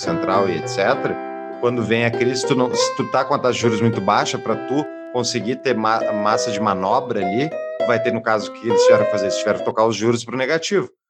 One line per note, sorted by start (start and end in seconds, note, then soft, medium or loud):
0.02 0.32 G2 medium
0.06 0.34 E4 medium
0.32 0.62 A2 medium
0.32 1.51 G4 loud
0.62 0.92 B2 medium
0.92 1.46 C3 medium
0.92 1.81 G3 medium
0.92 6.30 C4 medium
0.92 2.43 E4 medium
1.53 2.13 G4 soft
1.81 2.35 G3 medium
2.13 2.42 G4 loud
2.43 2.72 A#4 loud
2.71 3.25 C3 medium
2.71 3.62 C5 loud
3.61 4.15 G3 medium
3.61 3.92 A#4 medium
3.93 4.21 G4 loud
4.22 4.81 G4 loud
4.50 5.04 C3 medium
4.50 5.69 E4 medium
5.41 5.94 G3 medium
5.70 6.30 E4 soft
6.01 6.90 D#5 loud
6.30 6.83 G2 medium
6.30 7.19 G3 soft
6.30 8.06 G4 medium
6.30 6.89 B4 medium
6.90 8.05 B4 soft
7.20 7.73 G3 medium
7.20 7.50 F5 medium
7.51 7.79 D#5 medium
7.80 8.09 E5 loud
8.09 8.63 C3 medium
8.39 9.71 C4 soft
8.70 8.90 B4 loud
8.90 9.29 C5 loud
8.98 9.52 G3 medium
8.98 9.59 D#5 medium
9.29 9.71 E4 soft
9.59 9.71 E5 medium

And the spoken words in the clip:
Central e etc. Quando vem a crise, tu não, se tu tá com a taxa de juros muito baixa para tu conseguir ter ma massa de manobra ali, tu vai ter no caso que eles tiveram que fazer, eles tiveram que tocar os juros para o negativo